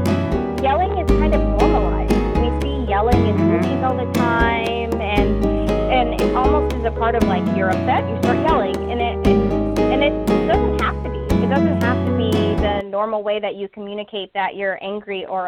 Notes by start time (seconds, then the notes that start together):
Already playing: F#2
0.06 B2 E3 B3 C#4 E4 F#4 E5, high bongo, high conga
0.31 D#2 G3 B3 C#4 F#4 G4 A#4, high bongo, high conga
0.56 muted nylon-string guitar stroke, high bongo, high conga
0.82 G3 G4 A#4, high conga
1.08 G#1 D#3 G3 C#4 G4, high bongo, low bongo, high conga
1.33 D#3 G3 C#4 D#4 G4 D#5, high bongo, high conga
1.59 D#3 F#3 B3 D#4 G#4 D#5, high bongo, high conga
1.85 high conga
2.08 D#3 F#3 B3 D#4 F#4 G#4, high bongo, high conga
2.35 C#2 G#3 B3 D#4 G#4 B4
2.60 muted nylon-string guitar stroke, high bongo, high conga
2.87 G#3 G#4 B4, high conga
3.11 F#2 C#3 E3 G#3 B3 E4, high bongo, low bongo, high conga
3.38 E3 G#3 B3 E4 E5, high conga
3.62 B2 E3 B3 C#4 F#4, high bongo
3.89 B3 B4 C#5, high bongo, high conga
4.14 B2 E3 B3 C#4 E4 F#4 E5, high bongo, high conga
4.39 D#2 G3 B3 C#4 F#4 G4 A#4, high bongo, high conga
4.64 muted nylon-string guitar stroke, high bongo, high conga
4.91 G3 G4 A#4, high bongo, high conga
5.15 G#1 D#3 G3 C#4 G4, low bongo, high conga
5.41 D#3 G3 C#4 D#4 G4 D#5, low bongo
5.67 D#3 F#3 B3 D#4 G#4 D#5, high bongo, high conga
5.94 high conga
6.18 D#3 F#3 B3 D#4 F#4 G#4, high bongo, high conga
6.44 C#2 G#3 B3 D#4 G#4 B4
6.70 muted nylon-string guitar stroke, high bongo, high conga
6.96 G#3 G#4 B4, high conga
7.20 F#2 C#3 E3 G#3 B3 E4, high bongo, low bongo, high conga
7.46 E3 G#3 B3 E4 E5, high conga
7.71 B2 E3 B3 C#4 F#4, high bongo, high conga
7.98 B3 B4 C#5, high bongo, high conga
8.23 B2 E3 B3 C#4 E4 F#4 E5, high bongo, high conga
8.48 D#2 G3 B3 C#4 F#4 G4 A#4, high bongo, high conga
8.74 muted nylon-string guitar stroke, high bongo, high conga
8.99 G3 G4 A#4, high conga
9.24 G#1 D#3 G3 C#4 G4, high bongo, low bongo, high conga
9.50 D#3 G3 C#4 D#4 G4 D#5, high bongo
9.76 D#3 F#3 B3 D#4 G#4 D#5, high bongo, high conga
10.02 high conga
10.27 D#3 F#3 B3 D#4 F#4 G#4, high bongo, high conga
10.53 C#2 G#3 B3 D#4 G#4 B4
10.79 muted nylon-string guitar stroke, high bongo, high conga
11.04 G#3 G#4 B4, high conga
11.29 F#2 C#3 E3 G#3 B3 E4, high bongo, low bongo, high conga
11.56 E3 G#3 B3 E4 E5, high conga
11.81 B2 E3 B3 C#4 F#4, high bongo, high conga
12.07 B3 B4 C#5, high bongo, high conga
12.32 B2 E3 B3 C#4 E4 F#4 E5, high bongo, high conga
12.57 D#2 G3 B3 C#4 F#4 G4 A#4, high bongo, high conga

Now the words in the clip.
yelling is kind of normalized. We see yelling in mm-hmm. movies all the time and and it almost is a part of like you're upset, you start yelling and it and and it doesn't have to be. It doesn't have to be the normal way that you communicate that you're angry or